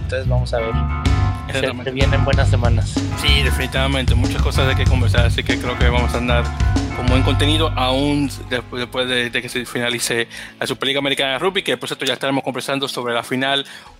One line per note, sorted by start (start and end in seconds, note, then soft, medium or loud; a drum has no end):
0.26 0.38 B1 loud
0.58 0.79 B3 medium
0.58 0.79 F4 medium
0.58 0.79 A4 medium
0.58 muted fingered electric bass stroke medium
0.73 0.86 D2 medium
0.89 1.04 B3 medium
0.89 1.04 F4 medium
0.89 1.03 A4 medium
1.04 1.27 G1 loud
1.04 1.27 B3 loud
1.04 1.27 F4 loud
1.04 1.27 A4 loud
1.04 kick loud
1.04 snare loud
1.04 crash medium
2.00 2.22 G1 loud
2.00 2.23 B3 medium
2.00 2.22 F4 loud
2.00 2.22 A4 medium
2.00 kick loud
2.00 snare loud
2.00 crash medium
2.33 2.57 G1 loud
2.33 kick loud
2.33 crash loud
2.50 closed hi-hat soft
2.65 2.76 G1 medium
2.65 kick medium
2.65 closed hi-hat medium
2.81 closed hi-hat medium
2.97 snare loud
3.11 3.33 B3 medium
3.11 3.33 F4 medium
3.11 3.32 A4 loud
3.11 muted fingered electric bass stroke soft
3.11 closed hi-hat soft
3.28 3.52 D2 loud
3.28 kick medium
3.28 closed hi-hat medium
3.44 3.60 B3 medium
3.44 3.60 F4 medium
3.44 3.60 B4 medium
3.44 snare soft
3.44 closed hi-hat soft
3.60 muted fingered electric bass stroke soft
3.60 closed hi-hat medium
3.76 3.88 D2 medium
3.76 closed hi-hat soft
3.92 closed hi-hat medium
4.07 4.19 G1 medium
4.07 kick loud
4.07 closed hi-hat medium
4.24 snare loud
4.39 kick medium
4.39 closed hi-hat soft
4.54 4.67 F1 loud
4.54 4.75 B3 medium
4.54 4.75 F4 medium
4.54 4.76 A4 medium
4.54 open hi-hat medium
4.71 4.83 F#1 medium
4.71 closed hi-hat medium
4.86 5.10 G1 loud
4.86 kick loud
4.86 closed hi-hat loud
5.02 closed hi-hat soft
5.18 5.30 G1 loud
5.18 kick loud
5.18 closed hi-hat medium
5.34 closed hi-hat medium
5.50 snare loud
5.65 5.86 B3 medium
5.65 5.86 F4 medium
5.65 5.86 A4 medium
5.65 muted fingered electric bass stroke soft
5.65 closed hi-hat soft
5.81 6.05 D2 loud
5.81 kick medium
5.81 closed hi-hat medium
5.96 6.13 B3 medium
5.96 6.13 F4 medium
5.96 6.13 A4 medium
5.96 snare soft
5.96 closed hi-hat soft
6.13 muted fingered electric bass stroke soft
6.13 closed hi-hat medium
6.28 6.41 D2 medium
6.28 6.50 B3 medium
6.28 6.50 F4 medium
6.28 6.49 A4 medium
6.28 closed hi-hat soft
6.45 closed hi-hat medium
6.60 6.72 G1 medium
6.60 6.77 B3 medium
6.60 6.77 F4 soft
6.60 6.76 B4 medium
6.60 kick loud
6.60 closed hi-hat medium
6.76 snare loud
6.91 7.06 B3 medium
6.91 7.08 F4 medium
6.91 7.07 A4 medium
6.91 closed hi-hat soft
7.07 11.38 G1 loud
7.07 11.42 B3 medium
7.07 11.43 F4 medium
7.07 kick medium
7.07 crash medium
7.12 11.44 A4 medium